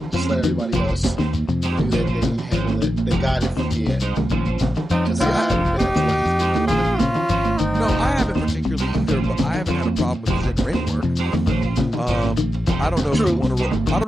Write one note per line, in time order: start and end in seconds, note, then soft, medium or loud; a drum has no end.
0.00 muted clean electric guitar stroke medium
0.00 low conga medium
0.13 0.39 F2 medium
0.13 0.30 F3 medium
0.13 0.32 G#3 medium
0.13 0.32 C#4 loud
0.13 0.33 C5 loud
0.13 muted clean electric guitar stroke loud
0.13 ride bell medium
0.13 shekere medium
0.29 snare soft
0.29 high conga medium
0.29 shekere soft
0.43 0.57 F2 medium
0.43 0.60 D#3 medium
0.43 muted clean electric guitar stroke soft
0.43 ride bell medium
0.43 shekere medium
0.59 muted clean electric guitar stroke medium
0.59 snare soft
0.59 high conga medium
0.59 shekere soft
0.73 1.13 F1 loud
0.73 0.89 F3 loud
0.73 0.92 G#3 medium
0.73 0.92 G4 loud
0.73 0.92 C5 loud
0.73 muted clean electric guitar stroke medium
0.73 kick medium
0.73 ride bell medium
0.73 low conga medium
0.73 shekere loud
0.88 kick medium
0.88 shekere soft
1.03 muted clean electric guitar stroke soft
1.03 kick medium
1.03 snare medium
1.03 ride bell medium
1.03 high conga loud
1.03 shekere medium
1.18 1.45 D#2 medium
1.18 1.34 D#3 medium
1.18 1.32 D#4 medium
1.18 1.33 G4 medium
1.18 1.33 C5 medium
1.18 snare medium
1.18 ride bell medium
1.18 high conga medium
1.18 shekere soft
1.33 muted clean electric guitar stroke soft
1.33 ride bell medium
1.33 shekere medium
1.48 1.80 F2 medium
1.48 1.64 C3 medium
1.48 muted clean electric guitar stroke soft
1.48 shekere soft
1.62 1.78 G#3 loud
1.62 1.78 D#4 medium
1.62 1.78 G4 loud
1.62 1.77 C5 loud
1.62 snare soft
1.62 open hi-hat medium
1.62 shekere medium
1.77 1.91 G#1 medium
1.77 1.86 D#3 medium
1.77 muted clean electric guitar stroke medium
1.77 ride bell medium
1.77 high conga medium
1.77 low conga medium
1.77 shekere soft
1.92 2.18 A#1 loud
1.92 2.09 D#3 medium
1.92 2.08 G#3 medium
1.92 2.08 C#4 medium
1.92 2.08 F4 medium
1.92 2.07 C5 medium
1.92 kick medium
1.92 snare soft
1.92 ride bell soft
1.92 shekere medium
2.07 2.22 C#4 medium
2.07 2.22 F4 medium
2.07 2.22 C5 medium
2.07 kick medium
2.07 shekere soft
2.22 2.36 A#2 medium
2.22 2.31 C#3 medium
2.22 muted clean electric guitar stroke soft
2.22 kick medium
2.22 snare medium
2.22 ride bell medium
2.22 high conga loud
2.22 shekere medium
2.38 muted clean electric guitar stroke soft
2.38 snare soft
2.38 ride bell soft
2.38 low conga medium
2.38 shekere soft
2.52 2.78 G#1 loud
2.52 2.68 F3 medium
2.52 2.71 G#3 medium
2.52 2.71 C#4 loud
2.52 2.71 F4 medium
2.52 2.71 C5 loud
2.52 ride bell medium
2.52 shekere medium
2.68 snare soft
2.68 high conga medium
2.68 shekere soft
2.82 3.08 A#1 medium
2.82 2.98 D#3 medium
2.82 muted clean electric guitar stroke soft
2.82 ride bell soft
2.82 shekere medium
2.97 muted clean electric guitar stroke soft
2.97 ride bell soft
2.97 high conga medium
2.97 shekere soft
3.11 3.51 F1 loud
3.11 3.27 F3 medium
3.11 3.30 G#3 medium
3.11 3.30 D#4 loud
3.11 3.30 G4 medium
3.11 muted clean electric guitar stroke loud
3.11 kick medium
3.11 ride bell soft
3.11 low conga medium
3.11 shekere loud
3.27 kick medium
3.27 shekere soft
3.41 muted clean electric guitar stroke soft
3.41 snare medium
3.41 ride bell medium
3.41 high conga loud
3.41 shekere medium
3.57 3.83 D#2 medium
3.57 3.73 D#3 medium
3.57 3.70 D#4 medium
3.57 3.71 G4 medium
3.57 3.71 C5 medium
3.57 snare medium
3.57 high conga medium
3.57 shekere soft
3.71 muted clean electric guitar stroke soft
3.71 ride bell medium
3.71 shekere medium
3.86 4.13 C2 medium
3.86 4.03 C3 medium
3.86 muted clean electric guitar stroke soft
3.86 snare medium
3.86 shekere soft
4.00 4.17 G#3 medium
4.00 4.16 D#4 medium
4.00 4.16 C5 loud
4.00 muted clean electric guitar stroke medium
4.00 snare soft
4.00 ride bell medium
4.00 shekere medium
4.15 4.30 C2 medium
4.15 4.25 D#3 medium
4.15 muted clean electric guitar stroke soft
4.15 snare soft
4.15 ride bell medium
4.15 high conga medium
4.15 low conga medium
4.15 shekere soft
4.30 4.57 A#1 loud
4.30 4.47 D#3 medium
4.30 4.47 G#3 medium
4.30 4.46 C#4 medium
4.30 4.46 F4 medium
4.30 4.45 C5 medium
4.30 kick medium
4.30 ride bell soft
4.30 shekere medium
4.45 4.60 C#4 soft
4.45 4.60 F4 medium
4.45 4.60 C5 medium
4.45 kick medium
4.45 shekere soft
4.59 4.74 A#1 loud
4.59 4.69 C#3 medium
4.59 muted clean electric guitar stroke soft
4.59 kick medium
4.59 snare medium
4.59 ride bell medium
4.59 high conga medium
4.59 shekere medium
4.75 4.85 D#3 medium
4.75 muted clean electric guitar stroke soft
4.75 snare soft
4.75 ride bell medium
4.75 low conga medium
4.75 shekere soft
4.90 5.17 F2 medium
4.90 5.07 F3 medium
4.90 5.09 G#3 medium
4.90 5.04 C4 medium
4.90 5.09 C#4 medium
4.90 5.05 D#4 medium
4.90 5.09 F4 medium
4.90 5.10 C5 medium
4.90 ride bell medium
4.90 shekere medium
5.06 high conga medium
5.06 shekere soft
5.20 5.34 C2 medium
5.20 5.37 D#3 medium
5.20 5.76 C4 medium
5.20 5.76 F4 medium
5.20 muted clean electric guitar stroke soft
5.20 ride bell medium
5.20 shekere medium
5.36 muted clean electric guitar stroke soft
5.36 high conga medium
5.36 shekere soft
5.49 5.90 F1 medium
5.49 5.67 F3 medium
5.49 5.69 G#3 medium
5.49 5.69 D#4 medium
5.49 5.69 G4 medium
5.49 5.69 C5 medium
5.49 kick medium
5.49 ride bell medium
5.49 low conga medium
5.49 shekere medium
5.65 kick medium
5.65 shekere soft
5.78 6.65 D#4 loud
5.78 6.65 G4 loud
5.78 muted clean electric guitar stroke soft
5.78 kick medium
5.78 snare medium
5.78 ride bell medium
5.78 high conga loud
5.78 shekere medium
5.94 6.22 D#2 medium
5.94 6.12 D#3 medium
5.94 6.09 D#4 soft
5.94 6.09 G4 soft
5.94 6.10 C5 medium
5.94 snare medium
5.94 ride bell medium
5.94 high conga medium
5.94 shekere soft
6.09 muted clean electric guitar stroke soft
6.09 ride bell medium
6.09 shekere medium
6.25 6.56 F2 loud
6.25 muted clean electric guitar stroke soft
6.25 shekere soft
6.39 6.55 G#3 medium
6.39 6.55 D#4 medium
6.39 6.54 G4 medium
6.39 6.54 C5 medium
6.39 open hi-hat medium
6.39 shekere medium
6.54 6.68 D#2 medium
6.54 6.64 D#3 medium
6.54 muted clean electric guitar stroke soft
6.54 snare soft
6.54 ride bell medium
6.54 high conga medium
6.54 shekere soft
6.67 6.96 A#1 loud
6.67 6.87 D#3 medium
6.67 6.85 G#3 medium
6.67 6.85 C#4 medium
6.67 7.00 F4 medium
6.67 6.85 F4 medium
6.67 6.99 G#4 loud
6.67 6.84 C5 medium
6.67 kick medium
6.67 ride bell medium
6.67 shekere medium
6.85 6.99 C#4 soft
6.85 6.99 F4 soft
6.85 7.00 C5 medium
6.85 kick medium
6.85 shekere soft
6.98 7.13 A#2 medium
6.98 7.09 C#3 medium
6.98 7.60 C#4 medium
6.98 7.60 F4 loud
6.98 muted clean electric guitar stroke soft
6.98 kick medium
6.98 snare medium
6.98 ride bell medium
6.98 high conga loud
6.98 shekere medium
7.14 7.23 D#3 medium
7.14 muted clean electric guitar stroke soft
7.14 ride bell medium
7.14 low conga medium
7.14 shekere soft
7.29 7.56 G#1 medium
7.29 7.46 F3 medium
7.29 7.48 C#4 medium
7.29 7.48 F4 medium
7.29 7.48 C5 medium
7.29 muted clean electric guitar stroke medium
7.29 ride bell medium
7.29 shekere medium
7.44 high conga medium
7.44 shekere soft
7.58 7.86 G1 medium
7.58 7.76 D#3 medium
7.58 8.49 C4 medium
7.58 8.48 D#4 medium
7.58 muted clean electric guitar stroke soft
7.58 ride bell medium
7.58 shekere medium
7.75 muted clean electric guitar stroke soft
7.75 ride bell medium
7.75 high conga medium
7.75 shekere soft
7.88 8.29 F1 loud
7.88 8.05 F3 medium
7.88 8.08 G#3 medium
7.88 8.08 D#4 medium
7.88 8.08 G4 medium
7.88 8.08 C5 medium
7.88 kick medium
7.88 snare soft
7.88 ride bell medium
7.88 low conga medium
7.88 shekere medium
8.04 kick medium
8.04 shekere soft
8.18 muted clean electric guitar stroke soft
8.18 kick medium
8.18 snare medium
8.18 ride bell medium
8.18 high conga loud
8.18 shekere medium
8.34 8.61 D#2 medium
8.34 8.51 D#3 medium
8.34 8.49 D#4 medium
8.34 8.49 G4 soft
8.34 8.49 C5 medium
8.34 snare medium
8.34 high conga medium
8.34 shekere soft
8.48 muted clean electric guitar stroke soft
8.48 snare soft
8.48 ride bell medium
8.48 shekere medium
8.63 8.91 C2 medium
8.63 8.81 C3 medium
8.63 muted clean electric guitar stroke medium
8.63 shekere soft
8.78 8.95 G#3 medium
8.78 8.94 D#4 medium
8.78 8.94 G4 loud
8.78 8.94 C5 loud
8.78 snare soft
8.78 open hi-hat medium
8.78 shekere medium
8.93 9.08 C2 medium
8.93 9.02 D#3 medium
8.93 muted clean electric guitar stroke medium
8.93 ride bell medium
8.93 high conga medium
8.93 low conga medium
8.93 shekere soft
9.08 9.35 A#1 loud
9.08 9.24 D#3 medium
9.08 9.25 G#3 medium
9.08 9.24 C#4 medium
9.08 9.24 F4 medium
9.08 9.23 C5 medium
9.08 kick medium
9.08 ride bell medium
9.08 high conga medium
9.08 shekere medium
9.24 9.39 C#4 soft
9.24 9.39 F4 medium
9.24 9.39 C5 medium
9.24 kick medium
9.24 shekere soft
9.38 9.52 A#1 loud
9.38 9.47 C#3 medium
9.38 kick medium
9.38 snare medium
9.38 ride bell medium
9.38 high conga loud
9.38 shekere medium
9.53 9.62 D#3 medium
9.53 muted clean electric guitar stroke soft
9.53 snare soft
9.53 ride bell medium
9.53 low conga medium
9.53 shekere soft
9.66 9.95 F2 medium
9.66 9.84 F3 medium
9.66 9.87 G#3 loud
9.66 9.87 C#4 medium
9.66 9.87 F4 loud
9.66 9.87 C5 loud
9.66 ride bell medium
9.66 shekere medium
9.82 high conga medium
9.82 shekere soft
9.96 10.12 F2 loud
9.96 10.14 D#3 medium
9.96 muted clean electric guitar stroke soft
9.96 ride bell medium
9.96 shekere medium
10.12 muted clean electric guitar stroke medium
10.12 shekere soft
10.26 10.68 F1 loud
10.26 10.44 F3 loud
10.26 10.47 G#3 loud
10.26 10.47 D#4 medium
10.26 10.47 G4 loud
10.26 10.47 C5 loud
10.26 kick medium
10.26 ride bell medium
10.26 low conga medium
10.26 shekere medium
10.43 kick medium
10.43 shekere soft
10.57 muted clean electric guitar stroke soft
10.57 kick medium
10.57 snare medium
10.57 ride bell medium
10.57 high conga loud
10.57 shekere medium
10.73 11.00 D#2 medium
10.73 10.89 D#3 medium
10.73 10.88 D#4 soft
10.73 10.88 G4 medium
10.73 10.88 C5 medium
10.73 snare medium
10.73 ride bell medium
10.73 high conga medium
10.73 shekere soft
10.87 muted clean electric guitar stroke soft
10.87 ride bell medium
10.87 shekere medium
11.02 11.30 F2 loud
11.02 11.19 C3 medium
11.02 muted clean electric guitar stroke medium
11.02 shekere soft
11.16 11.34 G#3 medium
11.16 11.34 D#4 medium
11.16 11.33 G4 loud
11.16 11.33 C5 loud
11.16 open hi-hat medium
11.16 shekere medium
11.32 11.46 F2 medium
11.32 11.41 D#3 medium
11.32 muted clean electric guitar stroke soft
11.32 ride bell medium
11.32 high conga medium
11.32 shekere soft
11.47 11.74 A#1 loud
11.47 11.63 D#3 medium
11.47 11.63 G#3 medium
11.47 11.64 C#4 medium
11.47 11.63 F4 medium
11.47 11.62 C5 medium
11.47 kick medium
11.47 snare soft
11.47 ride bell soft
11.47 high conga medium
11.47 shekere medium
11.62 11.78 C#4 medium
11.62 11.78 F4 medium
11.62 11.78 C5 medium
11.62 kick medium
11.62 shekere soft
11.76 11.91 A#2 medium
11.76 11.86 C#3 medium
11.76 muted clean electric guitar stroke soft
11.76 kick medium
11.76 snare medium
11.76 ride bell medium
11.76 high conga medium
11.76 shekere medium
11.92 12.01 D#3 medium
11.92 muted clean electric guitar stroke medium
11.92 ride bell medium
11.92 low conga medium
11.92 shekere soft
12.07 12.34 G#1 medium
12.07 12.26 G#3 loud
12.07 12.26 C#4 medium
12.07 12.26 F4 loud
12.07 12.27 C5 loud
12.07 ride bell medium
12.07 shekere medium
12.22 snare soft
12.22 high conga medium
12.22 shekere soft
12.37 12.64 A#1 medium
12.37 12.53 D#3 medium
12.37 muted clean electric guitar stroke soft
12.37 ride bell medium
12.37 shekere medium
12.52 muted clean electric guitar stroke soft
12.52 ride bell medium
12.52 shekere soft
12.67 13.07 F1 loud
12.67 12.83 F3 medium
12.67 12.86 G#3 medium
12.67 12.86 D#4 loud
12.67 12.86 G4 loud
12.67 12.87 C5 loud
12.67 kick medium
12.67 snare soft
12.67 ride bell soft
12.67 low conga medium
12.67 shekere medium
12.82 kick medium
12.82 shekere soft
12.97 muted clean electric guitar stroke soft
12.97 snare medium
12.97 ride bell medium
12.97 high conga loud
12.97 shekere medium
13.12 13.39 D#2 medium
13.12 13.28 D#3 medium
13.12 13.28 D#4 soft
13.12 13.28 G4 medium
13.12 13.28 C5 medium
13.12 snare medium
13.12 high conga medium
13.12 shekere soft
13.27 muted clean electric guitar stroke soft
13.27 ride bell medium
13.27 shekere medium
13.42 13.69 C2 medium
13.42 13.58 C3 medium
13.42 muted clean electric guitar stroke soft
13.42 snare medium
13.42 shekere soft
13.57 13.73 G#3 medium
13.57 13.74 D#4 medium
13.57 13.73 G4 loud
13.57 13.73 C5 medium
13.57 snare soft
13.57 ride bell medium
13.57 shekere medium
13.71 13.86 G#1 medium
13.71 13.80 D#3 medium
13.71 muted clean electric guitar stroke soft
13.71 ride bell soft
13.71 high conga medium
13.71 low conga medium
13.71 shekere soft
13.86 14.04 A#1 loud
13.86 14.03 D#3 medium
13.86 14.03 G#3 medium
13.86 14.03 C#4 medium
13.86 14.03 F4 medium
13.86 14.02 C5 medium
13.86 kick medium
13.86 ride bell soft
13.86 high conga medium
13.86 shekere medium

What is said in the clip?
just let everybody else do their thing and handle it. They got it from here. Because I, I- haven't been into what he's been doing lately. No, I haven't particularly either, but I haven't had a problem with his in-ring work. Um, I don't know if you want to, re- I don't